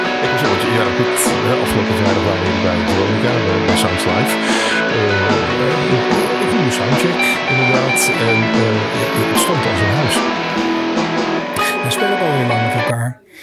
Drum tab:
CC |xxxxxxxx|xxxxxxxx|xxxxxxxx|xxxxxxxx|
SD |--o---o-|--o---o-|--o---o-|--o---o-|
BD |o--oo--o|o--oo--o|o--oo--o|o--oo--o|

CC |xxxxxxxx|xxxxxxxx|xxxx----|--------|
SD |--o---o-|--o---o-|--o-o-oo|--------|
BD |o--oo--o|o--oo--o|o--oo---|--------|